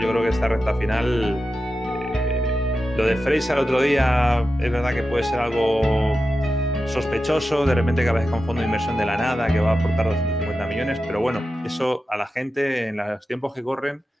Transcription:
0.00 0.27 B1 medium
0.00 0.30 B2 medium
0.00 1.21 F#3 medium
0.00 0.60 B3 medium
0.00 0.91 D#4 medium
0.00 1.52 A4 medium
0.30 2.10 B1 medium
0.30 2.13 B2 medium
0.61 1.83 B3 medium
0.92 2.76 D#4 medium
1.23 3.06 F#3 medium
1.23 2.10 F#5 loud
1.53 3.38 A4 medium
1.84 2.44 B3 medium
2.14 3.95 B1 medium
2.14 3.99 B2 medium
2.14 2.75 D#5 medium
2.45 3.67 B3 medium
2.75 4.06 D#4 medium
2.75 3.04 C#5 medium
3.05 4.06 F#3 medium
3.05 3.71 B4 medium
3.38 4.06 A4 medium
3.69 4.05 B3 medium
3.98 5.78 C#2 medium
3.98 5.82 C#3 medium
4.31 5.52 C#4 medium
4.61 6.44 E4 soft
4.92 6.74 G#3 medium
4.92 5.20 C#5 medium
5.22 7.04 G#4 medium
5.22 5.30 G#5 loud
5.52 6.14 C#4 medium
5.52 5.60 E5 medium
5.82 7.61 C#2 loud
5.82 7.66 C#3 medium
5.82 6.43 E5 medium
6.14 7.35 C#4 medium
6.44 8.26 E4 medium
6.44 6.75 D#5 medium
6.75 8.57 G#3 medium
6.75 7.39 C#5 medium
7.05 8.27 G#4 medium
7.35 7.96 C#4 medium
7.65 9.45 E2 loud
7.65 9.48 E3 medium
7.96 9.17 C#4 medium
8.27 10.09 G#4 medium
8.57 10.40 G#3 medium
8.57 9.24 G#5 loud
8.88 10.71 B4 medium
9.18 9.78 C#4 medium
9.24 9.52 F#5 loud
9.48 11.30 E2 loud
9.48 11.33 E3 medium
9.48 10.10 E5 medium
9.80 11.02 C#4 medium
10.10 11.40 G#4 medium
10.10 10.39 D#5 medium
10.41 11.40 G#3 medium
10.41 11.07 E5 medium
10.71 11.40 B4 medium
11.03 11.40 C#4 medium
11.28 11.34 C#4 medium
11.34 11.84 E3 medium
11.34 11.84 B3 medium
11.65 11.84 B3 soft

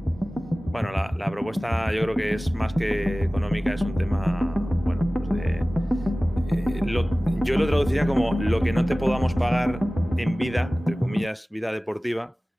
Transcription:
0.00 0.93 F1 medium
0.06 0.17 F2 medium
0.21 0.32 G#3 medium
0.36 0.50 C4 medium
0.51 0.65 F3 medium
0.66 0.80 F2 medium
0.81 0.92 A#2 medium
0.96 10.53 F1 medium
0.96 1.07 F2 medium
1.11 1.25 F2 medium
1.26 1.40 F3 medium
1.41 1.47 C4 medium
1.56 1.67 G#3 medium
1.71 1.82 F2 loud
1.86 2.00 F2 medium
2.01 2.15 F3 medium
2.16 2.22 C4 medium
2.31 2.42 G#3 medium
2.46 2.57 F2 loud
2.61 2.75 F2 medium
2.76 2.90 F3 medium
2.91 2.97 C4 medium
3.06 3.17 G#3 medium
3.21 3.32 F2 loud
3.36 3.50 F2 medium
3.51 3.65 F3 medium
3.66 3.72 C4 medium
3.81 3.92 G#3 medium
3.96 4.07 F2 medium
4.11 4.25 F2 medium
4.26 4.40 F3 medium
4.41 4.47 C4 medium
4.56 4.67 G#3 medium
4.71 4.82 F2 loud
4.86 5.00 F2 medium
5.01 5.15 F3 medium
5.16 5.22 C4 medium
5.31 5.42 G#3 medium
5.46 5.57 F2 medium
5.61 5.75 F2 medium
5.76 5.90 F3 medium
5.91 5.97 C4 medium
6.06 6.17 G#3 medium
6.21 6.32 F2 loud
6.36 6.50 F2 medium
6.51 6.65 F3 medium
6.66 6.73 C4 medium
6.81 6.92 G#3 medium
6.96 7.07 F2 medium
7.11 7.25 F2 medium
7.26 7.40 F3 medium
7.41 7.47 C4 medium
7.56 7.67 G#3 medium
7.71 7.82 F2 loud
7.86 8.00 F2 medium
8.01 8.15 F3 medium
8.16 8.22 C4 medium
8.31 8.42 G#3 medium
8.46 8.57 F2 loud
8.61 8.75 F2 medium
8.76 8.90 F3 medium
8.91 8.98 C4 medium
9.06 9.17 G#3 medium
9.21 9.32 F2 loud
9.36 9.50 F2 medium
9.51 9.65 F3 medium
9.66 9.72 C4 medium
9.81 9.92 G#3 medium
9.96 10.07 F2 loud
10.11 10.25 F2 medium
10.26 10.40 F3 medium
10.41 10.48 C4 medium
10.56 11.27 F1 medium
10.56 10.67 F2 loud
10.71 10.86 F2 medium
10.86 11.01 F3 medium
11.01 11.12 C3 medium
11.16 11.27 G#3 medium

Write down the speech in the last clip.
Bueno, la, la, propuesta yo creo que es más que económica, es un tema, bueno, pues de... Eh, lo, yo lo traduciría como lo que no te podamos pagar en vida, entre comillas, vida deportiva,